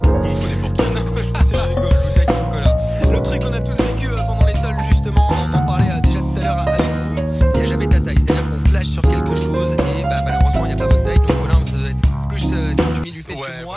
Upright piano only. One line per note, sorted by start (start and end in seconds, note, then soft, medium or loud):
0.00 2.98 F3 medium
0.00 2.99 A#3 medium
0.00 0.27 B4 medium
0.00 0.27 F5 medium
0.04 3.00 D#4 medium
0.04 3.01 G#4 medium
0.04 0.14 C5 medium
0.14 3.05 C#5 medium
3.00 5.98 D#3 medium
3.00 5.99 G#3 medium
3.00 6.00 C#4 medium
3.05 6.01 F#4 medium
3.05 3.14 A#4 medium
3.14 6.05 B4 medium
4.17 4.39 F5 medium
4.41 4.53 D#5 medium
4.54 4.77 F5 medium
4.78 5.13 A5 medium
5.16 5.28 G#5 medium
5.29 5.52 A5 medium
5.54 6.00 F#5 medium
6.04 7.12 F3 medium
6.04 7.12 C4 soft
6.04 7.13 D#4 medium
6.43 6.65 F5 medium
6.67 7.13 D#5 loud
7.17 7.42 C#5 medium
7.42 7.55 C5 medium
7.53 8.08 G#3 soft
7.53 8.08 B3 soft
7.53 8.08 F4 medium
7.53 7.77 A#4 medium
7.80 7.88 G#4 medium
9.04 10.50 F#3 medium
9.04 10.50 C#4 medium
9.04 10.50 F4 medium
9.04 9.30 G#4 medium
9.29 9.55 A#4 medium
9.54 9.80 C5 medium
9.78 10.04 C#5 medium
10.04 10.30 F5 medium
10.29 10.55 F#5 loud
10.54 11.08 F#3 medium
10.54 11.09 C4 soft
10.54 11.09 E4 medium
10.54 10.61 E5 medium
10.80 11.05 C5 medium
11.05 12.88 G#4 medium
12.41 13.04 F3 medium
12.41 13.04 C4 soft
12.41 13.04 D#4 medium